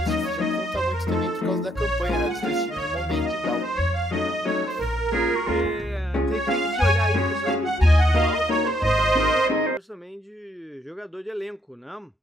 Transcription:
Already playing: D#2
0.06 F#3 A#3 C#4 D#4 D#5
0.24 C#5
0.39 F#3 A#3 C#4 D#4 D#5
0.74 F2 C5
0.93 A#4
1.07 F3 A3 C4 D#4 A4
1.41 F3 A3 C4 D#4
1.75 A#1 C#5
2.03 F5
2.09 G#3 A#3 C#4 F4 G#5
2.28 F#5
2.43 G#3 A#3 C#4 F4 F5
2.70 D#5
2.76 D#2 C#5
2.95 F5
3.10 F#3 A#3 C#4 D#4 D#5
3.19 F5
3.25 D#5
3.44 F#3 A#3 C#4 D#4
3.62 C5
3.75 F2 C#5
3.94 F5
4.11 F#3 A3 C#4 D#4 D#5
4.45 F#3 A3 C#4 D#4 C#5
4.66 C5
4.79 A#1 A#4
5.12 G#3 A#3 C#4 F4 G#4
5.36 F#4
5.46 D#2 G#3 A#3 C#4 F4
5.64 C#2
5.80 C#2
6.14 G#3 C#4 F4 G#4
6.31 C#5
6.47 G#3 C#4 F4 G#4 F5
6.73 F#5
6.80 F#2 C#5 G#5
6.98 G#5
7.14 G#3 C#4 F#4 G#4 C#5
7.46 G#3 C#4 F#4 G#4 F5
7.65 F#5
7.81 D#2 G#5 A#5
7.86 D#5
7.99 F#5
8.14 A#3 D#4 F#4 A#4 F5
8.32 D#5
8.49 A#3 D#4 F#4 A#4 C#5
8.64 C5
8.82 G#1 C5 D#5
9.15 C4 D#4 G#4 A#4
9.43 C5
9.48 C4 D#4 G#4 D#5
9.52 A#4
9.66 C5

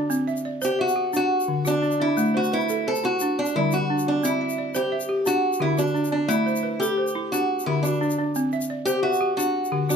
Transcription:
Already playing: D4 F#4
0.10 C4, shaker
0.28 E5, shaker
0.36 shaker
0.45 D5
0.62 G4 C5, shaker
0.79 F#4 E5
0.88 shaker
0.96 G4
1.13 D4 F#4, shaker
1.40 shaker
1.48 D3
1.65 D4 F#4, shaker
1.82 D4, shaker
1.91 shaker
2.00 D4 E4
2.17 A3, shaker
2.34 F#4 C5
2.44 shaker
2.52 E4 B4, shaker
2.60 shaker
2.69 A4, shaker
2.87 A4 C5
2.95 shaker
3.03 E4 F#4, shaker
3.20 D4, shaker
3.39 D4
3.45 shaker
3.56 D3 G3 E4
3.71 F#4, shaker
3.90 D4
3.98 shaker
4.07 D4
4.23 C4 E4, shaker
4.41 E5
4.49 shaker
4.58 D5
4.75 G4 C5, shaker
4.92 E5
5.00 shaker
5.09 G4
5.26 D4 F#4, shaker
5.53 shaker
5.60 D3 E4 G4
5.77 D4 F#4, shaker
5.94 D4, shaker
6.04 shaker
6.12 D4
6.28 A3 E4, shaker
6.46 C5, shaker
6.56 shaker
6.63 B4
6.80 G4 A4, shaker
6.98 C5
7.07 shaker
7.15 E4
7.32 D4 F#4, shaker
7.59 shaker
7.66 D3 E4 G4
7.83 D4 F#4, shaker
8.01 D4, shaker
8.10 shaker
8.18 D4
8.35 C4, shaker
8.52 E5, shaker
8.61 shaker
8.70 D5
8.85 G4 C5, shaker
9.03 F#4 E5
9.13 shaker
9.21 G4
9.37 D4 F#4, shaker
9.65 shaker
9.72 D3 G4
9.89 D4 F#4, shaker

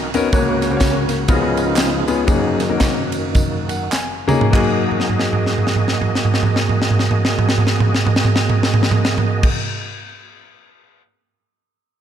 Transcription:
Already playing: B1 B2 D#4 F#4 A#4
0.14 B3 C#4 D#4 F#4 A#4, ride, tambourine
0.33 C#2 C#3 A#3 C#4 F#4 A#4 C#5, kick, ride, tambourine
0.62 snare, ride, tambourine
0.71 A#3 C#4 F#4 A#4 C5
0.77 C#5, snare
0.81 kick, clap, ride, tambourine
1.09 snare, ride, tambourine
1.28 C#2 C#3 F3 B3 C#4 D#4 F4 F#4 A#4, kick, ride, tambourine
1.34 G#4
1.57 ride, tambourine
1.76 B3 F4 G#4, snare, clap, ride, tambourine
2.07 B3 C#4 D#4 F4 G#4, ride, tambourine
2.21 F4
2.27 F#1 F#2 A#3 C#4 D#4 F#4 G#4, kick, ride, tambourine
2.57 F#2 D#3 A#3, snare, ride, tambourine
2.70 A#3 C#4 D#4 F#4 A#4
2.80 kick, snare, clap, ride, tambourine
3.12 ride, tambourine
3.35 kick, ride, tambourine
3.67 F#2 D#3 A#3 F#5, ride, tambourine
3.92 G#5, snare, clap, tambourine
4.28 A#3 C#4 D#4 F#4 G#4 A#5, mid tom, tambourine
4.41 floor tom
4.51 F#2 A#3 D#4 F#4 G#4 D#5, kick, clap, crash
4.55 G#4
4.91 floor tom
5.00 snare
5.09 floor tom
5.20 snare
5.33 floor tom
5.46 snare
5.58 floor tom
5.67 snare
5.76 floor tom
5.88 snare
6.02 floor tom
6.15 snare
6.25 floor tom
6.34 snare
6.43 floor tom
6.56 snare
6.69 floor tom
6.82 snare
6.91 floor tom
6.99 snare
7.11 floor tom
7.25 snare
7.39 floor tom
7.49 snare
7.58 floor tom
7.67 snare
7.80 floor tom
7.95 snare
8.07 floor tom
8.16 snare
8.25 floor tom
8.36 snare
8.50 floor tom
8.63 snare
8.74 floor tom
8.83 snare
8.91 floor tom
9.05 snare
9.18 floor tom
9.43 kick, crash

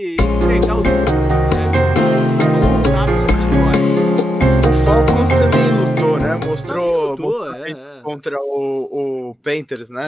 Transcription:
0.18 A#1 F3 G#3 C#4 F4, high bongo, claves, maracas
0.41 F3 F4 G#4, maracas
0.62 high bongo, maracas
0.84 C2 C3 G#3 C4 C#4 F4 C5, claves, maracas
1.07 D#3 D#4 F#4, muted steel-string acoustic guitar stroke, high bongo, maracas
1.29 D#3 D#4 F#4, maracas
1.50 F2 D#3 A#3 C4 F#4, high bongo, low bongo, maracas
1.73 C3 C4 C5, claves, maracas
1.96 C3 D#3 A3 C4 F4 C5, high bongo, maracas
2.18 maracas
2.40 D#3 D#4 F4, high bongo, claves, maracas
2.62 A#1 D#3 A3 C4 F4, high bongo, maracas
2.84 C#3 C#4 C#5, muted steel-string acoustic guitar stroke, high bongo, maracas
3.07 F3 F4 G#4, high bongo, maracas
3.28 A#1 F3 G#3 C#4 F4, high bongo, low bongo, claves, maracas
3.51 C#3 C#4 C#5, high bongo, maracas
3.73 F3 G#3 C#4 F4, high bongo, claves, maracas
3.96 F3 F4 G#4, maracas
4.18 high bongo, maracas
4.40 C2 C3 G#3 C4 C#4 F4 C5, claves, maracas
4.62 D#3 D#4 F#4, muted steel-string acoustic guitar stroke, high bongo, maracas
4.85 D#3 D#4 F#4, maracas
5.07 F2 D#3 A#3 C4 F#4, high bongo, low bongo, maracas
5.30 C3 C4 C5, claves, maracas
5.52 C3 D#3 A3 C4 F4 C5, high bongo, maracas
5.75 maracas
5.97 D#3 D#4 F4, high bongo, claves, maracas
6.19 A#1 D#3 A3 C4 F4, high bongo, maracas
6.42 C#3 C#4 C#5, muted steel-string acoustic guitar stroke, high bongo, maracas
6.64 F3 F4 G#4, high bongo, maracas
6.86 A#1 F3 G#3 C#4 F4, high bongo, low bongo, claves, maracas
7.08 C#3 C#4 C#5, high bongo, maracas

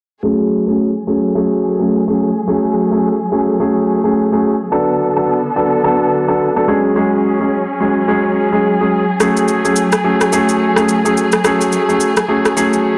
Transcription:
0.23 F#3 A3 C#4 G#4
0.67 F#3 A3 C#4 G#4
1.07 F#3 A3 C#4 G#4
1.35 F#3 A3 C#4 G#4
1.79 F#3 A3 C#4 G#4
2.07 F#3 A3 C#4 G#4
2.47 F#3 A3 C#4 G#4
2.92 F#3 A3 C#4 G#4
3.31 F#3 A3 C#4 G#4
3.60 F#3 A3 C#4 G#4
4.04 F#3 A3 C#4 G#4
4.32 F#3 A3 C#4 G#4
4.72 D3 F#3 B3 D4 A4
5.16 F#3 B3 D4 A4
5.56 F#3 B3 D4 A4
5.84 F#3 B3 D4 A4
6.28 F#3 B3 D4 A4
6.56 F#3 B3 D4 A4
6.68 F#3 G#3 C#4 G#4
6.96 F#3 G#3 C#4 G#4
7.40 F#3 G#3 C#4 G#4
7.80 F#3 G#3 C#4 G#4
8.08 F#3 G#3 C#4 G#4
8.52 F#3 G#3 C#4 G#4
8.80 F#3 G#3 C#4 G#4
9.20 F#3 A3 C#4 G#4, cross-stick, shaker
9.37 shaker
9.48 shaker
9.64 F#3 A3 C#4 G#4, shaker
9.76 shaker
9.92 cross-stick, shaker
10.04 F#3 A3 C#4 G#4
10.21 cross-stick, shaker
10.32 F#3 A3 C#4 G#4, shaker
10.49 shaker
10.76 F#3 A3 C#4 G#4, cross-stick, shaker
10.89 shaker
11.05 F#3 A3 C#4 G#4, shaker
11.17 shaker
11.32 cross-stick, shaker
11.44 F#3 A3 C#4 G#4, cross-stick, shaker
11.61 shaker
11.72 shaker
11.89 F#3 A3 C#4 G#4, shaker
12.00 shaker
12.17 cross-stick, shaker
12.28 F#3 A3 C#4 G#4
12.45 cross-stick, shaker
12.56 F#3 A3 C#4 G#4, shaker
12.73 shaker

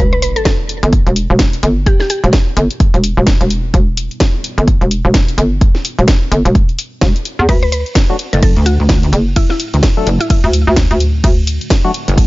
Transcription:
0.00 E1 G3 B3 E4 B4, sub drop
0.13 B4
0.22 B4, open hi-hat
0.36 A4, closed hi-hat
0.45 A4, kick, snare, closed hi-hat
0.69 open hi-hat
0.83 G1, closed hi-hat
0.93 kick, closed hi-hat
1.07 E1, closed hi-hat
1.16 open hi-hat
1.30 E1
1.39 kick, snare, closed hi-hat
1.53 closed hi-hat
1.63 G1, open hi-hat
1.86 G4, kick, closed hi-hat
2.00 G4, snare
2.10 G4, open hi-hat
2.24 E1, closed hi-hat
2.33 kick, snare, closed hi-hat
2.57 G1, open hi-hat
2.71 closed hi-hat
2.80 kick, closed hi-hat
2.94 E1, closed hi-hat
3.04 open hi-hat
3.17 E1
3.27 kick, snare, closed hi-hat
3.41 E1, closed hi-hat
3.50 open hi-hat
3.74 E1, kick, closed hi-hat
3.97 open hi-hat
4.11 closed hi-hat
4.20 kick, snare, closed hi-hat
4.44 open hi-hat
4.58 G1, closed hi-hat
4.68 kick, closed hi-hat
4.81 E1, closed hi-hat
4.91 open hi-hat
5.05 E1
5.14 kick, snare, closed hi-hat
5.28 closed hi-hat
5.38 G1, open hi-hat
5.61 kick, closed hi-hat
5.75 snare
5.85 open hi-hat
5.99 E1, closed hi-hat
6.08 kick, snare, closed hi-hat
6.32 G1, open hi-hat
6.45 E1, closed hi-hat
6.55 kick, closed hi-hat
6.69 closed hi-hat
6.79 open hi-hat
7.01 E1, kick, snare, closed hi-hat
7.16 closed hi-hat
7.25 open hi-hat
7.39 E2
7.49 D2 A3 D4 F#4 B4 D5, kick, closed hi-hat, ride
7.63 B4
7.72 B4, open hi-hat
7.86 closed hi-hat
7.95 kick, snare, closed hi-hat, ride
8.10 F#3 A3 D4 F#4
8.19 open hi-hat
8.33 F#1 A4, closed hi-hat
8.43 A4, kick, closed hi-hat, ride
8.56 D2, closed hi-hat
8.66 F#4, open hi-hat
8.80 D2
8.89 kick, snare, closed hi-hat, ride
9.03 closed hi-hat
9.13 F#1, open hi-hat
9.36 E4, kick, closed hi-hat, ride
9.50 E4, snare
9.60 open hi-hat
9.74 D2, closed hi-hat
9.83 kick, snare, closed hi-hat, ride
9.97 F#3 A3 D4 A4
10.07 F#1, open hi-hat
10.21 E4, closed hi-hat
10.30 E4, kick, closed hi-hat, ride
10.44 D2, closed hi-hat
10.53 open hi-hat
10.67 D2
10.76 kick, snare, closed hi-hat, ride
10.91 D2, closed hi-hat
11.00 open hi-hat
11.24 D2, kick, closed hi-hat, ride
11.47 open hi-hat
11.61 closed hi-hat
11.70 kick, snare, closed hi-hat, ride
11.85 F#3 A3 D4 F#4
11.94 open hi-hat
12.08 F#1, closed hi-hat
12.18 kick, closed hi-hat, ride

